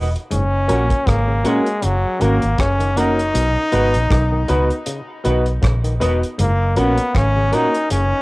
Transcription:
0.00 0.14 E1 medium
0.16 closed hi-hat medium
0.31 0.68 F#1 loud
0.31 0.45 G#2 medium
0.31 1.10 C#4 loud
0.31 closed hi-hat loud
0.68 0.90 A#1 medium
0.68 0.83 A#2 medium
0.68 0.88 A#3 medium
0.68 0.88 C#4 medium
0.68 0.84 C#4 medium
0.68 0.88 F#4 medium
0.68 0.85 F#4 medium
0.68 0.88 A#4 medium
0.68 0.85 A#4 medium
0.68 closed hi-hat medium
0.90 kick medium
0.90 closed hi-hat medium
1.06 1.43 G#1 medium
1.06 1.20 C#3 medium
1.06 1.48 A#3 medium
1.06 kick loud
1.06 cross-stick medium
1.06 closed hi-hat medium
1.28 1.39 C#3 medium
1.44 1.58 A#2 medium
1.44 1.86 G#3 medium
1.44 1.64 A#3 medium
1.44 1.64 C#4 medium
1.44 1.60 C#4 medium
1.44 1.64 F#4 medium
1.44 1.60 F#4 medium
1.44 1.64 A#4 loud
1.44 1.61 A#4 loud
1.44 closed hi-hat medium
1.67 closed hi-hat medium
1.82 2.04 F#1 medium
1.82 1.96 C#3 medium
1.82 2.23 F#3 medium
1.82 closed hi-hat loud
2.19 2.42 G#1 medium
2.19 2.34 D#3 medium
2.19 2.40 A#3 medium
2.19 2.61 A#3 medium
2.19 2.36 C#4 medium
2.19 2.40 C#4 medium
2.19 2.40 F#4 medium
2.19 2.36 F#4 medium
2.19 2.40 A#4 medium
2.19 2.37 A#4 medium
2.19 closed hi-hat medium
2.42 2.59 G#1 medium
2.42 muted clean electric guitar stroke soft
2.42 closed hi-hat soft
2.58 3.31 F#1 medium
2.58 2.73 C#3 medium
2.58 2.99 C#4 loud
2.58 kick loud
2.58 cross-stick loud
2.58 closed hi-hat medium
2.80 2.91 D#3 medium
2.80 closed hi-hat soft
2.96 3.10 D#3 medium
2.96 3.16 A#3 medium
2.96 3.12 C#4 medium
2.96 3.16 C#4 medium
2.96 4.87 D#4 loud
2.96 3.12 F#4 medium
2.96 3.16 F#4 medium
2.96 3.12 A#4 medium
2.96 3.16 A#4 loud
2.96 closed hi-hat medium
3.19 closed hi-hat medium
3.34 3.56 B1 loud
3.34 3.48 B2 medium
3.34 closed hi-hat loud
3.72 3.94 G#1 medium
3.72 3.87 C#3 medium
3.72 3.92 B3 medium
3.72 3.92 D#4 medium
3.72 3.87 F#4 medium
3.72 3.92 F#4 medium
3.72 3.92 B4 loud
3.72 3.88 B4 medium
3.72 3.88 D#5 medium
3.72 closed hi-hat medium
3.94 4.10 A#1 medium
3.94 closed hi-hat medium
4.10 4.47 B1 medium
4.10 4.24 D#3 medium
4.10 kick loud
4.10 cross-stick loud
4.10 closed hi-hat medium
4.32 4.43 D#3 medium
4.48 4.70 C#2 medium
4.48 4.63 B2 medium
4.48 4.68 B3 medium
4.48 4.68 D#4 medium
4.48 4.64 F#4 medium
4.48 4.68 F#4 medium
4.48 4.68 B4 loud
4.48 4.64 B4 medium
4.48 4.65 D#5 medium
4.48 closed hi-hat medium
4.70 closed hi-hat medium
4.86 5.01 C#3 medium
4.86 closed hi-hat loud
5.24 5.61 B1 medium
5.24 5.39 D#3 medium
5.24 5.43 B3 medium
5.24 5.44 D#4 medium
5.24 5.40 F#4 medium
5.24 5.44 F#4 medium
5.24 5.40 B4 medium
5.24 5.44 B4 medium
5.24 5.40 D#5 medium
5.24 closed hi-hat medium
5.46 muted clean electric guitar stroke soft
5.46 closed hi-hat soft
5.62 5.99 A#1 loud
5.62 5.76 C#3 medium
5.62 kick loud
5.62 cross-stick loud
5.62 closed hi-hat medium
5.84 5.95 D#3 medium
5.84 muted clean electric guitar stroke soft
5.84 closed hi-hat medium
6.00 6.22 E1 medium
6.00 6.14 D#3 medium
6.00 6.20 B3 medium
6.00 6.20 D#4 medium
6.00 6.16 F#4 medium
6.00 6.20 F#4 medium
6.00 6.20 B4 loud
6.00 6.16 B4 medium
6.00 6.17 D#5 loud
6.00 closed hi-hat medium
6.23 closed hi-hat medium
6.38 6.75 F#1 loud
6.38 6.52 G#2 medium
6.38 6.80 A#3 loud
6.38 closed hi-hat loud
6.76 6.97 A#1 loud
6.76 6.90 A#2 medium
6.76 6.95 A#3 medium
6.76 7.17 B3 loud
6.76 6.96 C#4 medium
6.76 6.92 C#4 medium
6.76 6.96 F#4 medium
6.76 6.92 F#4 medium
6.76 6.96 A#4 loud
6.76 6.93 A#4 medium
6.76 closed hi-hat medium
6.97 closed hi-hat medium
7.14 7.51 G#1 medium
7.14 7.28 C#3 medium
7.14 7.55 C#4 loud
7.14 kick loud
7.14 cross-stick loud
7.14 closed hi-hat medium
7.36 7.47 C#3 medium
7.52 7.67 A#2 medium
7.52 7.71 A#3 medium
7.52 7.72 C#4 medium
7.52 7.68 C#4 medium
7.52 7.91 D#4 loud
7.52 7.72 F#4 medium
7.52 7.68 F#4 medium
7.52 7.72 A#4 loud
7.52 7.69 A#4 medium
7.52 closed hi-hat medium
7.74 closed hi-hat medium
7.90 8.12 F#1 medium
7.90 8.05 C#3 medium
7.90 8.21 C#4 loud
7.90 closed hi-hat loud

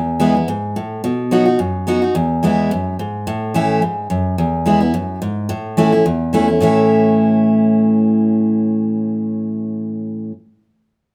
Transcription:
0.00 0.45 E2 medium
0.20 0.34 E3 medium
0.20 0.34 G#3 loud
0.20 0.35 B3 medium
0.20 0.34 E4 loud
0.35 0.48 B3 medium
0.35 0.47 E4 medium
0.48 0.74 G#2 medium
0.76 1.02 A2 medium
1.04 1.57 B2 loud
1.31 1.46 F#3 medium
1.31 1.46 B3 medium
1.31 1.46 D#4 medium
1.31 1.44 F#4 loud
1.46 1.59 D#4 medium
1.46 1.58 F#4 medium
1.59 2.12 F#2 medium
1.87 2.01 F#3 medium
1.87 2.02 B3 medium
1.87 2.02 D#4 medium
1.87 2.01 F#4 loud
2.02 2.15 D#4 soft
2.02 2.14 F#4 medium
2.15 2.68 E2 loud
2.43 2.69 E3 medium
2.43 2.70 G#3 medium
2.43 2.70 B3 loud
2.43 2.70 E4 loud
2.71 2.98 F#2 medium
2.99 3.26 G#2 medium
3.27 3.80 A2 loud
3.54 3.81 E3 medium
3.54 3.81 A3 medium
3.54 3.82 C#4 loud
3.54 3.82 E4 loud
3.82 4.09 G#2 medium
4.10 4.37 F#2 medium
4.38 4.91 E2 medium
4.66 4.80 E3 medium
4.66 4.81 G#3 medium
4.66 4.81 B3 medium
4.66 4.79 E4 loud
4.80 4.94 B3 medium
4.80 4.93 E4 medium
4.94 5.20 F#2 medium
5.22 5.48 G#2 medium
5.49 6.03 A2 loud
5.77 5.92 E3 loud
5.77 5.92 A3 loud
5.77 5.92 C#4 loud
5.77 5.91 E4 medium
5.92 6.06 C#4 soft
5.92 6.05 E4 medium
6.06 6.59 E2 medium
6.33 6.47 E3 medium
6.33 6.48 A3 medium
6.33 6.48 C#4 loud
6.33 6.47 E4 loud
6.48 6.61 C#4 soft
6.48 6.60 E4 medium
6.61 10.31 A2 medium
6.61 10.32 E3 medium
6.61 10.32 A3 medium
6.61 10.33 C#4 medium
6.61 10.33 E4 loud

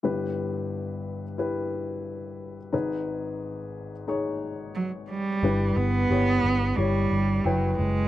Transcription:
0.03 2.69 G1 medium
0.03 2.69 G2 soft
0.03 1.22 E4 medium
0.03 1.22 G4 medium
0.03 1.22 B4 medium
1.38 2.57 E4 medium
1.38 2.57 G4 medium
1.38 2.57 B4 medium
2.73 5.39 G#1 medium
2.73 5.39 G#2 medium
2.73 3.91 D#4 medium
2.73 3.92 G#4 medium
2.73 3.92 B4 medium
4.08 5.26 D#4 medium
4.08 5.27 G#4 medium
4.08 5.27 C#5 medium
4.75 4.90 F#3 medium
5.09 5.78 G3 medium
5.43 5.71 G1 medium
5.43 6.41 G2 medium
5.43 6.02 E4 medium
5.43 6.03 G4 medium
5.43 6.03 B4 medium
5.77 6.04 G1 medium
5.77 6.78 B3 loud
6.10 6.38 G1 medium
6.10 6.70 E4 medium
6.10 6.70 G4 medium
6.10 6.70 C#5 medium
6.44 6.72 G1 medium
6.77 7.05 G1 medium
6.77 7.46 G3 medium
6.77 7.37 E4 medium
6.77 7.37 G4 soft
6.77 7.38 C#5 medium
7.11 7.39 G1 medium
7.44 7.73 F#1 medium
7.44 7.77 F#3 medium
7.44 8.05 E4 medium
7.44 8.05 B4 medium
7.44 8.05 G5 medium
7.77 8.07 F#1 medium
7.77 8.08 G#3 medium

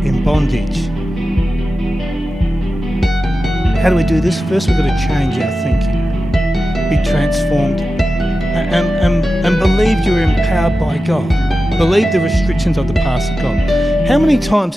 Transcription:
0.00 0.31 E1 loud
0.00 0.74 E3 loud
0.00 0.95 G3 medium
0.13 1.15 B3 medium
0.34 1.33 E1 loud
0.34 1.37 D4 medium
0.75 1.36 E3 medium
0.96 1.57 G3 medium
1.16 1.77 B3 medium
1.37 2.37 E1 loud
1.37 2.39 E3 medium
1.58 2.60 G3 medium
1.79 2.81 B3 medium
1.99 3.03 D4 medium
2.41 2.73 E1 loud
2.41 3.03 E3 medium
2.61 3.03 G3 medium
2.72 2.89 D1 loud
2.82 3.03 B3 medium
2.87 3.02 E1 loud
3.03 3.62 F#1 loud
3.03 4.05 F#2 medium
3.03 3.19 F#5 loud
3.23 4.26 E3 medium
3.23 3.40 G5 medium
3.44 4.46 F#3 medium
3.44 3.73 F#5 medium
3.65 4.08 F#1 loud
3.65 4.68 A3 medium
3.75 4.64 E5 medium
4.06 4.26 A1 loud
4.06 4.67 F#2 medium
4.27 4.88 E3 loud
4.48 5.08 F#3 medium
4.68 5.28 F#1 loud
4.68 5.70 F#2 loud
4.68 4.85 F#5 loud
4.88 5.91 E3 medium
4.88 5.05 G5 medium
5.09 6.12 F#3 medium
5.09 5.39 F#5 medium
5.30 6.34 A3 medium
5.40 6.30 E5 medium
5.72 6.31 F#1 loud
5.72 6.34 F#2 medium
5.92 6.32 E3 medium
6.13 6.34 F#3 medium
6.34 6.93 E1 loud
6.34 7.36 E3 medium
6.34 6.50 E5 loud
6.54 7.57 G3 medium
6.54 6.71 F#5 medium
6.75 7.77 B3 medium
6.75 7.04 E5 loud
6.96 7.95 E1 loud
6.96 7.99 D4 medium
7.06 7.95 D5 loud
7.37 7.98 E3 medium
7.58 8.19 G3 medium
7.78 8.39 B3 medium
7.99 8.99 E1 loud
7.99 9.01 E3 medium
7.99 8.16 E5 loud
8.20 9.22 G3 medium
8.20 8.37 F#5 medium
8.41 9.43 B3 medium
8.41 8.70 E5 medium
8.61 9.65 D4 medium
8.71 9.20 D5 medium
9.03 9.35 E1 loud
9.03 9.65 E3 medium
9.23 9.65 G3 medium
9.23 9.40 C#5 medium
9.34 9.51 D1 loud
9.44 9.65 B3 medium
9.44 9.61 B4 medium
9.49 9.64 E1 loud
9.65 10.24 F#1 loud
9.65 10.67 F#2 medium
9.65 9.81 F#5 loud
9.85 10.88 E3 medium
9.85 10.02 G5 medium
10.06 11.08 F#3 medium
10.06 10.35 F#5 loud
10.27 10.70 F#1 loud
10.27 11.30 A3 loud
10.37 11.26 E5 medium
10.68 10.88 A1 loud
10.68 11.29 F#2 medium
10.89 11.50 E3 loud
11.10 11.70 F#3 medium
11.30 11.90 F#1 loud
11.30 12.33 F#2 loud
11.30 11.47 F#5 loud
11.51 12.53 E3 medium
11.51 11.67 G5 medium
11.72 12.74 F#3 medium
11.72 12.01 F#5 medium
11.92 12.96 A3 medium
12.02 12.92 E5 medium
12.34 12.93 F#1 loud
12.34 12.96 F#2 medium
12.54 12.95 E3 medium
12.75 12.96 F#3 medium
12.96 13.55 E1 loud
12.96 13.98 E3 loud
12.96 13.12 E5 loud
13.16 14.19 G3 medium
13.16 13.33 F#5 medium
13.37 14.39 B3 medium
13.37 13.66 E5 loud
13.58 14.53 E1 loud
13.58 14.53 D4 medium
13.68 14.53 D5 medium
13.99 14.53 E3 medium
14.20 14.53 G3 medium
14.41 14.53 B3 medium

